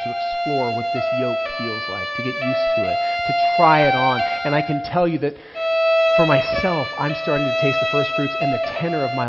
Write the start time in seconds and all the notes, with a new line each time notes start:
0.00 F5
0.96 E5
1.45 D5
2.41 E5
2.86 F5
3.74 G5
4.19 F5
5.57 E5
6.55 D5
7.10 E5
8.41 F5
8.53 E5
8.64 D5
8.76 E5
8.87 F5